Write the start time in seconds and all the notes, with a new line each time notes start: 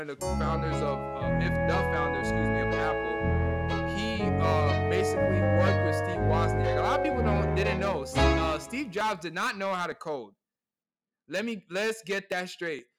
0.20 C#2 F#3 E4 C#5 E5 G#5, triangle
0.46 E3
0.71 G#3 E4 G#4 C#5
1.22 E1 E2 C#4 C#5
1.72 B3 E4 G#4 C#5
2.16 B3
2.21 A1 A2 A3
2.71 E4 G#4 C#5
3.20 E1 E2
3.69 E4 G#4 C#5
4.18 F#1 F#2 G#3 D#4 A4 D#5 F#5
4.44 F#3
4.67 A3 D#4 F#4 D#5
5.16 G1 G2 C#4 C#5 D#5
5.42 C4
5.66 A#3 D#4 A#4 C#5
6.15 G#1 G#2 G#3 F#4 C5 F#5
6.64 F#4 A4 C5
6.90 C#4
7.15 D#2 C4
7.41 G#3
7.65 C4 F#4 A4 C5
8.16 C#2 C#3 C#4 E4 G#4 C#5 G#5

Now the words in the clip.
of the founders of, uh, if the founder, excuse me, of Apple, he uh, basically worked with Steve Wozniak. A lot of people don't didn't know. Uh, Steve Jobs did not know how to code. Let me let's get that straight.